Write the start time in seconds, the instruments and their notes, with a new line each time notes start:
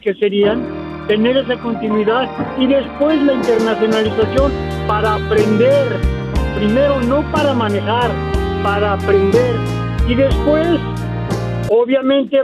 0.43 grand piano D#2 D#3 G3 D#4 F4 D5, tonewheel organ G3 D#4 F4 D5
1.75 grand piano F5
1.90 tonewheel organ C5 F5, grand piano D#5 C6
2.07 grand piano D5 A#5, tonewheel organ D5 G5
2.23 grand piano A#4 G5, tonewheel organ A#4 D#5
2.38 grand piano D2 D3 A#3 D4 G#4 B4
2.43 tonewheel organ D3 G#3 A#3 D4 C5
2.48 grand piano C5
3.09 saxophone section G#3 A#3 F4
3.38 grand piano A#3 D4 G#4 B4
3.42 snare
3.47 grand piano C5
3.58 snare
3.72 grand piano G#4 F5, tonewheel organ D5
3.89 grand piano F4 D5, snare
4.05 saxophone section A#3 D4 G4, grand piano C5, tonewheel organ G5, floor tom
4.21 grand piano D4 A#4, floor tom
4.36 fingered electric bass D#2, grand piano D#3 G3 D4 F4 C5, kick, crash
4.41 tonewheel organ D#3 G3 F4 D5
4.45 grand piano D5
4.71 closed hi-hat
5.04 saxophone section G4, closed hi-hat
5.36 fingered electric bass A#2, grand piano D#3 G3 F4 D5, saxophone section D4 G4 A#4, snare, closed hi-hat
5.71 snare, closed hi-hat
6.03 fingered electric bass C2, saxophone section A#4, kick, closed hi-hat
6.33 fingered electric bass D2, grand piano D3 G#3 C4 D4 A#4, tonewheel organ G#3 C4 A#4 D5, saxophone section F4 G#4 C5, kick, closed hi-hat
6.69 closed hi-hat
7.02 saxophone section G#3 A#3 F4, closed hi-hat
7.32 fingered electric bass G#2, grand piano G#3 C4 D4 G#4, closed hi-hat
7.37 snare
7.69 closed hi-hat
8.01 fingered electric bass D#2, saxophone section C4 D#4 G4, closed hi-hat
8.32 fingered electric bass F2, tonewheel organ F3 G#3 D#4 G4, grand piano G#3 D#4 F4 G4, kick, closed hi-hat
8.67 closed hi-hat
9.00 saxophone section G4, closed hi-hat
9.30 fingered electric bass A#1, grand piano A#2 G#3 C4 D4 A#4, saxophone section C4 D#4 G#4, snare, closed hi-hat
9.35 tonewheel organ D#3 A#3 C4 G4, grand piano D#4
9.42 tonewheel organ G#4
9.66 snare, closed hi-hat
9.98 fingered electric bass G#1, saxophone section A#4, kick, closed hi-hat
10.29 fingered electric bass A#1, grand piano A#2 G3 A#3 D#4 G#4, saxophone section A#3 D#4 G4, kick, closed hi-hat
10.33 tonewheel organ D#3 A#3 G4
10.38 grand piano A#4
10.64 closed hi-hat
10.96 saxophone section G#3 D4 F4, closed hi-hat
11.28 fingered electric bass A#1, grand piano A#2 G#3 D4 G4 C5, tonewheel organ C3 G#3 G4, snare, closed hi-hat
11.32 tonewheel organ C4
11.63 closed hi-hat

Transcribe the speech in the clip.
que serían tener esa continuidad y después la internacionalización para aprender, primero no para manejar, para aprender y después obviamente